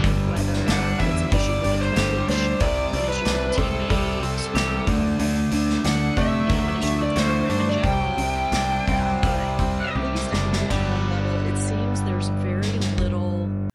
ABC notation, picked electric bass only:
X:1
M:4/4
L:1/8
Q:1/4=91
K:G
V:1 name="Picked electric bass" clef=bass
G,,, G,,, G,,, E,, G,,, G,,, G,,, D,, | C,, C,, C,, C,, C,,2 C,, D,, | D,, D,, D,, C, D,, D,, D,, G,, | C,, C,, C,, C,, C,,2 C,, F,,, |
G,,,8 |]